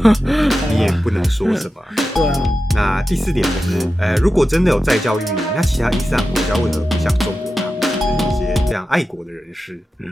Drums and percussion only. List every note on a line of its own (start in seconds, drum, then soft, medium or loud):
0.15 closed hi-hat medium
0.51 snare loud
0.51 closed hi-hat medium
0.70 closed hi-hat soft
0.88 closed hi-hat medium
1.24 kick loud
1.24 closed hi-hat medium
1.61 closed hi-hat medium
1.98 snare loud
1.98 closed hi-hat medium
2.16 closed hi-hat soft
2.34 closed hi-hat medium
2.45 kick medium
2.71 kick loud
2.71 closed hi-hat medium
3.07 closed hi-hat medium
3.44 snare loud
3.44 closed hi-hat medium
3.62 closed hi-hat soft
3.80 closed hi-hat medium
4.17 kick loud
4.17 closed hi-hat medium
4.53 closed hi-hat medium
4.72 closed hi-hat soft
4.90 snare loud
4.90 closed hi-hat medium
5.09 closed hi-hat soft
5.14 closed hi-hat soft
5.21 closed hi-hat soft
5.27 closed hi-hat medium
5.38 snare soft
5.63 kick loud
5.63 closed hi-hat medium
5.74 open hi-hat medium
5.92 snare medium
6.00 closed hi-hat medium
6.18 snare medium
6.36 snare loud
6.36 closed hi-hat medium
6.55 snare medium
6.55 closed hi-hat soft
6.73 closed hi-hat medium
6.91 snare medium
7.09 kick loud
7.09 closed hi-hat medium
7.20 snare medium
7.20 open hi-hat medium
7.46 open hi-hat soft
7.57 snare medium
7.83 snare loud
7.83 closed hi-hat medium
7.94 snare soft
8.01 closed hi-hat soft
8.19 snare medium
8.19 closed hi-hat medium
8.30 kick medium
8.56 kick loud
8.56 snare soft
8.56 closed hi-hat medium
8.67 open hi-hat medium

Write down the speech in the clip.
你也，不能说什么，对吧？对啊，那第四点就是，呃，如果真的有在教育营，那其他伊斯兰国家为何不向中国抗议？就是一些非常爱国的人士。